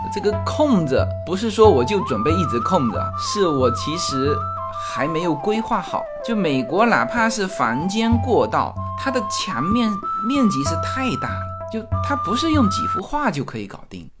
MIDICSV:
0, 0, Header, 1, 3, 480
1, 0, Start_track
1, 0, Tempo, 656455
1, 240, Time_signature, 4, 2, 24, 8
1, 2638, Tempo, 646552
1, 5038, Tempo, 633580
1, 9699, End_track
2, 0, Start_track
2, 0, Title_t, "Bansuri"
2, 0, Program_c, 0, 73
2, 0, Note_on_c, 0, 81, 88
2, 207, Note_on_c, 0, 76, 73
2, 218, Note_off_c, 0, 81, 0
2, 946, Note_off_c, 0, 76, 0
2, 1193, Note_on_c, 0, 79, 107
2, 1317, Note_on_c, 0, 81, 91
2, 1328, Note_off_c, 0, 79, 0
2, 1442, Note_on_c, 0, 84, 89
2, 1453, Note_off_c, 0, 81, 0
2, 1525, Note_on_c, 0, 88, 69
2, 1536, Note_off_c, 0, 84, 0
2, 1563, Note_on_c, 0, 86, 92
2, 1574, Note_off_c, 0, 88, 0
2, 1675, Note_on_c, 0, 88, 92
2, 1686, Note_off_c, 0, 86, 0
2, 1797, Note_on_c, 0, 86, 101
2, 1808, Note_off_c, 0, 88, 0
2, 1914, Note_on_c, 0, 88, 86
2, 1925, Note_off_c, 0, 86, 0
2, 2033, Note_on_c, 0, 86, 85
2, 2044, Note_off_c, 0, 88, 0
2, 2120, Note_on_c, 0, 79, 74
2, 2131, Note_off_c, 0, 86, 0
2, 2155, Note_on_c, 0, 88, 94
2, 2166, Note_off_c, 0, 79, 0
2, 2277, Note_off_c, 0, 88, 0
2, 2284, Note_on_c, 0, 86, 91
2, 2386, Note_on_c, 0, 84, 96
2, 2397, Note_off_c, 0, 86, 0
2, 2515, Note_on_c, 0, 86, 85
2, 2526, Note_off_c, 0, 84, 0
2, 2632, Note_off_c, 0, 86, 0
2, 2636, Note_on_c, 0, 88, 93
2, 2767, Note_on_c, 0, 84, 82
2, 2778, Note_off_c, 0, 88, 0
2, 2886, Note_on_c, 0, 86, 85
2, 2897, Note_off_c, 0, 84, 0
2, 3015, Note_on_c, 0, 88, 94
2, 3026, Note_off_c, 0, 86, 0
2, 3124, Note_off_c, 0, 88, 0
2, 3128, Note_on_c, 0, 86, 107
2, 3234, Note_on_c, 0, 88, 89
2, 3245, Note_off_c, 0, 86, 0
2, 3360, Note_on_c, 0, 84, 90
2, 3371, Note_off_c, 0, 88, 0
2, 3475, Note_off_c, 0, 84, 0
2, 3479, Note_on_c, 0, 86, 79
2, 3603, Note_on_c, 0, 84, 91
2, 3614, Note_off_c, 0, 86, 0
2, 3848, Note_on_c, 0, 81, 82
2, 3859, Note_off_c, 0, 84, 0
2, 3968, Note_on_c, 0, 79, 84
2, 3979, Note_off_c, 0, 81, 0
2, 4094, Note_on_c, 0, 81, 77
2, 4105, Note_off_c, 0, 79, 0
2, 4205, Note_off_c, 0, 81, 0
2, 4209, Note_on_c, 0, 79, 80
2, 4335, Note_on_c, 0, 76, 93
2, 4346, Note_off_c, 0, 79, 0
2, 4461, Note_on_c, 0, 74, 80
2, 4472, Note_off_c, 0, 76, 0
2, 4577, Note_on_c, 0, 72, 83
2, 4588, Note_off_c, 0, 74, 0
2, 4675, Note_on_c, 0, 74, 80
2, 4686, Note_off_c, 0, 72, 0
2, 4810, Note_on_c, 0, 76, 77
2, 4821, Note_off_c, 0, 74, 0
2, 4928, Note_on_c, 0, 72, 80
2, 4939, Note_off_c, 0, 76, 0
2, 5047, Note_on_c, 0, 74, 89
2, 5059, Note_off_c, 0, 72, 0
2, 5171, Note_on_c, 0, 76, 83
2, 5182, Note_off_c, 0, 74, 0
2, 5283, Note_on_c, 0, 72, 76
2, 5295, Note_off_c, 0, 76, 0
2, 5404, Note_off_c, 0, 72, 0
2, 5530, Note_on_c, 0, 76, 76
2, 5651, Note_on_c, 0, 81, 75
2, 5663, Note_off_c, 0, 76, 0
2, 5786, Note_on_c, 0, 79, 75
2, 5798, Note_off_c, 0, 81, 0
2, 5898, Note_on_c, 0, 81, 85
2, 5909, Note_off_c, 0, 79, 0
2, 6030, Note_on_c, 0, 79, 83
2, 6041, Note_off_c, 0, 81, 0
2, 6152, Note_on_c, 0, 81, 71
2, 6164, Note_off_c, 0, 79, 0
2, 6262, Note_off_c, 0, 81, 0
2, 6501, Note_on_c, 0, 84, 83
2, 6990, Note_on_c, 0, 86, 108
2, 7001, Note_off_c, 0, 84, 0
2, 7450, Note_off_c, 0, 86, 0
2, 7454, Note_on_c, 0, 88, 97
2, 7696, Note_on_c, 0, 86, 94
2, 7708, Note_off_c, 0, 88, 0
2, 7935, Note_on_c, 0, 88, 91
2, 7947, Note_off_c, 0, 86, 0
2, 8650, Note_off_c, 0, 88, 0
2, 8901, Note_on_c, 0, 86, 103
2, 9376, Note_on_c, 0, 88, 106
2, 9387, Note_off_c, 0, 86, 0
2, 9699, Note_off_c, 0, 88, 0
2, 9699, End_track
3, 0, Start_track
3, 0, Title_t, "Tabla"
3, 3, Note_on_c, 9, 64, 54
3, 76, Note_off_c, 9, 64, 0
3, 238, Note_on_c, 9, 60, 101
3, 238, Note_on_c, 9, 64, 87
3, 311, Note_off_c, 9, 60, 0
3, 311, Note_off_c, 9, 64, 0
3, 717, Note_on_c, 9, 63, 80
3, 717, Note_on_c, 9, 64, 65
3, 790, Note_off_c, 9, 63, 0
3, 790, Note_off_c, 9, 64, 0
3, 1201, Note_on_c, 9, 60, 75
3, 1201, Note_on_c, 9, 64, 69
3, 1274, Note_off_c, 9, 60, 0
3, 1274, Note_off_c, 9, 64, 0
3, 1678, Note_on_c, 9, 63, 75
3, 1678, Note_on_c, 9, 64, 65
3, 1751, Note_off_c, 9, 63, 0
3, 1751, Note_off_c, 9, 64, 0
3, 2156, Note_on_c, 9, 63, 80
3, 2156, Note_on_c, 9, 64, 67
3, 2229, Note_off_c, 9, 63, 0
3, 2229, Note_off_c, 9, 64, 0
3, 2629, Note_on_c, 9, 63, 73
3, 2629, Note_on_c, 9, 64, 64
3, 2703, Note_off_c, 9, 63, 0
3, 2703, Note_off_c, 9, 64, 0
3, 2866, Note_on_c, 9, 60, 58
3, 2940, Note_off_c, 9, 60, 0
3, 2995, Note_on_c, 9, 37, 57
3, 3069, Note_off_c, 9, 37, 0
3, 3113, Note_on_c, 9, 63, 75
3, 3113, Note_on_c, 9, 64, 68
3, 3187, Note_off_c, 9, 63, 0
3, 3187, Note_off_c, 9, 64, 0
3, 3351, Note_on_c, 9, 60, 60
3, 3426, Note_off_c, 9, 60, 0
3, 3593, Note_on_c, 9, 60, 69
3, 3667, Note_off_c, 9, 60, 0
3, 3839, Note_on_c, 9, 60, 56
3, 3913, Note_off_c, 9, 60, 0
3, 4077, Note_on_c, 9, 62, 79
3, 4151, Note_off_c, 9, 62, 0
3, 4320, Note_on_c, 9, 62, 59
3, 4394, Note_off_c, 9, 62, 0
3, 4562, Note_on_c, 9, 63, 73
3, 4636, Note_off_c, 9, 63, 0
3, 5037, Note_on_c, 9, 62, 70
3, 5113, Note_off_c, 9, 62, 0
3, 5161, Note_on_c, 9, 62, 54
3, 5237, Note_off_c, 9, 62, 0
3, 5289, Note_on_c, 9, 37, 56
3, 5365, Note_off_c, 9, 37, 0
3, 5408, Note_on_c, 9, 62, 55
3, 5484, Note_off_c, 9, 62, 0
3, 5521, Note_on_c, 9, 62, 68
3, 5597, Note_off_c, 9, 62, 0
3, 5652, Note_on_c, 9, 62, 58
3, 5727, Note_off_c, 9, 62, 0
3, 5765, Note_on_c, 9, 37, 61
3, 5841, Note_off_c, 9, 37, 0
3, 5887, Note_on_c, 9, 62, 64
3, 5963, Note_off_c, 9, 62, 0
3, 6006, Note_on_c, 9, 63, 76
3, 6006, Note_on_c, 9, 64, 78
3, 6082, Note_off_c, 9, 63, 0
3, 6082, Note_off_c, 9, 64, 0
3, 6493, Note_on_c, 9, 63, 74
3, 6493, Note_on_c, 9, 64, 63
3, 6569, Note_off_c, 9, 63, 0
3, 6569, Note_off_c, 9, 64, 0
3, 6731, Note_on_c, 9, 60, 60
3, 6807, Note_off_c, 9, 60, 0
3, 6974, Note_on_c, 9, 62, 70
3, 7050, Note_off_c, 9, 62, 0
3, 7098, Note_on_c, 9, 62, 57
3, 7174, Note_off_c, 9, 62, 0
3, 7214, Note_on_c, 9, 37, 68
3, 7290, Note_off_c, 9, 37, 0
3, 7332, Note_on_c, 9, 62, 57
3, 7408, Note_off_c, 9, 62, 0
3, 7453, Note_on_c, 9, 62, 79
3, 7528, Note_off_c, 9, 62, 0
3, 7576, Note_on_c, 9, 62, 60
3, 7652, Note_off_c, 9, 62, 0
3, 7701, Note_on_c, 9, 37, 59
3, 7777, Note_off_c, 9, 37, 0
3, 7807, Note_on_c, 9, 62, 57
3, 7883, Note_off_c, 9, 62, 0
3, 7930, Note_on_c, 9, 60, 94
3, 7930, Note_on_c, 9, 64, 89
3, 8006, Note_off_c, 9, 60, 0
3, 8006, Note_off_c, 9, 64, 0
3, 8405, Note_on_c, 9, 63, 79
3, 8405, Note_on_c, 9, 64, 63
3, 8480, Note_off_c, 9, 63, 0
3, 8480, Note_off_c, 9, 64, 0
3, 8648, Note_on_c, 9, 60, 58
3, 8724, Note_off_c, 9, 60, 0
3, 8884, Note_on_c, 9, 60, 66
3, 8884, Note_on_c, 9, 64, 62
3, 8960, Note_off_c, 9, 60, 0
3, 8960, Note_off_c, 9, 64, 0
3, 9353, Note_on_c, 9, 63, 65
3, 9353, Note_on_c, 9, 64, 65
3, 9429, Note_off_c, 9, 63, 0
3, 9429, Note_off_c, 9, 64, 0
3, 9699, End_track
0, 0, End_of_file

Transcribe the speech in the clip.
这个空着不是说我就准备一直空着，是我其实还没有规划好。就美国哪怕是房间过道，它的墙面面积是太大了。就它不是用几幅画就可以搞定。